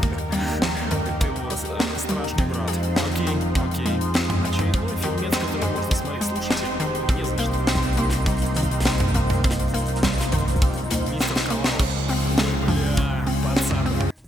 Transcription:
Already playing: D#2 G3 A#3 D#4 A#4
0.03 A#3 G4, kick, closed hi-hat
0.18 closed hi-hat
0.32 G3, closed hi-hat
0.48 closed hi-hat
0.62 F3, snare, closed hi-hat
0.77 closed hi-hat
0.91 D#3, closed hi-hat, mid tom
1.06 closed hi-hat
1.21 A#3, kick, closed hi-hat
1.36 closed hi-hat
1.50 G3, closed hi-hat
1.65 closed hi-hat
1.80 A#3, snare, closed hi-hat
1.95 closed hi-hat
2.09 G3, closed hi-hat
2.24 closed hi-hat
2.38 F2 G#3 C4 F4 C5, kick, closed hi-hat
2.54 closed hi-hat
2.68 G#3, closed hi-hat
2.83 closed hi-hat
2.96 F3, snare, closed hi-hat
3.11 closed hi-hat
3.27 D#3, closed hi-hat
3.41 closed hi-hat
3.55 C4, kick, closed hi-hat
3.71 closed hi-hat
3.86 G#3, closed hi-hat
4.01 closed hi-hat
4.14 C4, snare, closed hi-hat
4.30 closed hi-hat, mid tom
4.44 G#3, closed hi-hat
4.59 closed hi-hat, mid tom
4.74 F3 G4, kick, closed hi-hat
4.88 closed hi-hat
5.02 D#3, closed hi-hat
5.18 closed hi-hat
5.32 C4, snare, closed hi-hat
5.48 closed hi-hat
5.62 G#3, closed hi-hat, mid tom
5.76 closed hi-hat
5.91 C4, kick, closed hi-hat
6.05 closed hi-hat
6.21 G#3, closed hi-hat
6.36 closed hi-hat
6.50 F3, snare, closed hi-hat
6.65 closed hi-hat
6.80 D#3, closed hi-hat
6.95 closed hi-hat
7.09 C2 A#3 C4, kick, closed hi-hat
7.24 closed hi-hat
7.38 A#3, closed hi-hat
7.53 closed hi-hat
7.67 C4, snare, closed hi-hat
7.83 closed hi-hat
7.97 A#3, closed hi-hat
8.12 closed hi-hat
8.26 G3, kick, closed hi-hat
8.42 closed hi-hat
8.56 D#3, closed hi-hat
8.71 closed hi-hat
8.85 C4, snare, closed hi-hat
9.00 closed hi-hat, mid tom
9.14 A#3, closed hi-hat
9.30 closed hi-hat, mid tom
9.44 C4 F4, kick, closed hi-hat
9.59 closed hi-hat
9.74 A#3, closed hi-hat
9.88 closed hi-hat
10.03 G3, snare, closed hi-hat
10.18 closed hi-hat
10.32 D#3, closed hi-hat, mid tom
10.48 closed hi-hat
10.62 C4, kick, closed hi-hat
10.77 closed hi-hat
10.91 A#3, closed hi-hat
11.06 closed hi-hat
11.21 C4, snare, closed hi-hat
11.35 snare, closed hi-hat
11.50 A#3, closed hi-hat
11.64 snare, closed hi-hat
11.79 C#2 C#3 F3 G#3 C4 C#4 F4, kick, closed hi-hat, crash
12.09 C4, open hi-hat
12.38 G#3, snare, closed hi-hat
12.68 F3, mid tom, open hi-hat
12.97 C#4, kick, closed hi-hat
13.26 C4, open hi-hat
13.56 C#4, snare, closed hi-hat
13.71 mid tom
13.86 C4, open hi-hat
14.01 mid tom

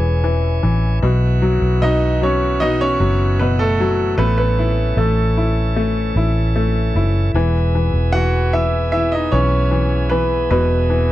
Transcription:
Already playing: E1 B2 E3 G#3 C#4 G#4 G#5
0.24 E3
0.63 A1 E3
1.03 B1 B2 B3 F#4
1.42 F#3
1.62 B1
1.82 B2 D#4 D#5
2.21 F#3 C#4 C#5
2.60 B2 D#4 D#5
2.81 C#4 C#5
3.00 F#1 F#3
3.39 B2 B3 B4
3.59 A3 A4
3.80 F#3
4.18 A1 A3 B3 C#4 A4 B4
4.38 B3 B4
4.59 E4
4.97 A1 A3 A4
5.37 E4
5.76 A3
6.16 A1 E4
6.56 A3
6.95 F#1 E4
7.34 E1 E3 B3 G#4
7.75 E3
7.93 E1
8.13 E3 F#4 F#5
8.53 E3 E4 E5
8.92 E3 E4 E5
9.12 D#4 D#5
9.32 B1 E3 C#4 C#5
9.71 E3
10.10 E3 B3 B4
10.51 E1 B2 B3 B4
10.90 E3

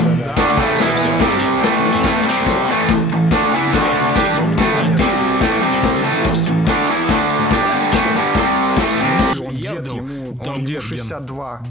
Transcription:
Already playing: A2 E3
0.37 D3 A3 D4, kick, snare, crash
0.57 A2 E3 A3, kick
0.79 E3 B3 E4, snare, crash
1.20 C3 G3 C4, kick, snare, crash
1.62 A2 E3 A3, snare, crash
1.85 snare
1.94 floor tom
2.03 A2 E3 A3, kick, snare, crash
2.25 C3 G3 C4, ride
2.46 kick, snare, ride
2.68 A2 E3 A3, ride
2.89 A2 E3, kick, snare, ride
3.09 A2 E3, ride
3.31 D3 A3 D4, kick, snare, ride
3.52 E3 B3 E4, ride
3.73 D3 A3 D4, kick, snare, ride
3.95 ride
4.16 G3 D4 G4, kick, snare, ride
4.37 A2 E3, ride
4.58 A2 E3 A3, kick, snare, ride
4.79 A2 E3, ride
4.99 C3 G3 C4, kick, snare, ride
5.21 ride
5.41 A2 E3 A3, kick, snare, ride
5.61 C3 G3 C4, ride
5.83 kick, snare, ride
6.03 A2 E3 A3, ride
6.25 A2 E3, kick, snare, ride
6.46 A2 E3, ride
6.66 D3 A3 D4, kick, snare, ride
6.87 E3 B3 E4, ride
7.08 D3 A3 D4, kick, snare, ride
7.30 ride
7.50 G3 D4 G4, kick, snare, ride
7.72 G2 D3 G3, ride
7.93 A2 E3 A3, kick, snare, ride
8.14 G2 D3 G3, ride
8.35 C3 G3 C4, kick, snare, ride
8.56 ride
8.76 A2 E3 A3, kick, snare, ride
8.98 C3, ride
9.02 G3 C4
9.19 kick, snare, ride

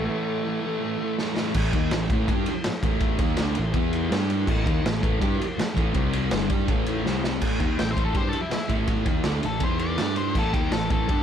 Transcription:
Already playing: A3
0.04 A2 E3
0.09 A3
0.42 A2 E3
0.48 A3
0.61 A3
0.66 E3
0.79 A2 E3
0.83 A3
0.98 A3
1.03 E3
1.18 snare
1.36 A3, snare
1.41 E3
1.54 A1 A2 E3 A3, kick, crash
1.73 D#2 D#3 A#3 D#4, kick, ride
1.91 A1 A2 E3, snare, ride
2.10 A1 A2 E3 A3, kick, ride
2.28 G2 G3 D4 G4, kick, ride
2.46 muted picked electric bass stroke, muted distorted electric guitar stroke, ride
2.64 muted distorted electric guitar stroke, muted picked electric bass stroke, snare, ride
2.83 A1 A2 E3 A3, kick, ride
3.00 kick, ride
3.19 D#2 D#3 A#3 D#4, kick, ride
3.37 D2 D3 A3, snare, ride
3.41 D4
3.55 A1 A2 E3, ride
3.73 E2 E3 B3 E4, kick, ride
3.93 ride
4.10 G2 G3 D4 G4, snare, ride
4.30 ride
4.47 A1 A2 E3 A3, kick, crash
4.65 D#2 D#3 A#3 D#4, kick, ride
4.83 A1 A2 E3, snare, ride
5.01 A1 A2 E3 A3, kick, ride
5.19 G2 G3 D4 G4, kick, ride
5.39 muted distorted electric guitar stroke, muted picked electric bass stroke, ride
5.57 muted distorted electric guitar stroke, muted picked electric bass stroke, snare, ride
5.74 A1 A2 E3 A3, kick, ride
5.93 C2 C3 G3 C4, kick, ride
6.13 ride
6.31 G1 G2 D3 G3, snare, ride
6.49 G2 G3 D4 G4, kick, ride
6.68 A1 A2 E3 A3, kick, ride
6.86 ride
7.04 C2 C3 G3 C4, snare
7.24 snare
7.41 A1 A2 E3 A3, kick, crash
7.59 D#2 D#3 A#3 D#4, kick, ride
7.78 A1 A2 E3 G5, snare, ride
7.91 A2 C5
7.96 A1 E3 A3, kick, ride
8.05 A4
8.14 G2 G3 D4 G4 C5, kick, ride
8.29 A4, ride
8.33 muted distorted electric guitar stroke, muted picked electric bass stroke
8.41 E4
8.51 E4, muted distorted electric guitar stroke, muted picked electric bass stroke, snare, ride
8.68 A1 A2 E3 A3, kick, ride
8.87 kick, ride
9.05 D#2 D#3 A#3 D#4, kick, ride
9.24 D2 D3 A3 D4, snare, ride
9.42 A1 A2 E3 A4, ride
9.60 E2 E3 B3 E4, kick, ride
9.64 C5
9.79 D5, ride
9.98 G2 G3 D4 G4, snare, ride
10.16 C5, ride
10.35 A1 A2 E3 A3 A4, kick, crash
10.53 D#2 D#3 A#3 D#4 G4, kick, ride
10.71 A1 A2 E3 A4, snare, ride
10.90 A1 A2 E3 A3 A4, kick, ride
11.08 G2 G3 D4 G4, kick, ride

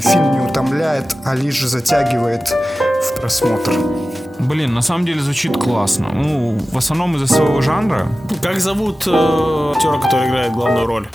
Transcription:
0.04 A#2 F3 G3 C4 G5
0.09 D5
1.89 D5 F5
2.51 D5
2.80 C5
3.42 D#4 F4 B4
3.65 G2 F3 B3
3.69 D#4
5.47 G3 B3 C#4 F4
7.30 C3 G3 A#3 D#4 D#5
7.34 G4 A#4
9.09 A#3 C4 D#4 F4 A#4 D#5 G5
9.75 A5
10.04 G5
10.66 G4 A4 D#5

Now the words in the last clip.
Фильм не утомляет, а лишь затягивает в просмотр. Блин, на самом деле звучит классно. Ну, в основном из-за своего жанра. Как зовут э, актера, который играет главную роль?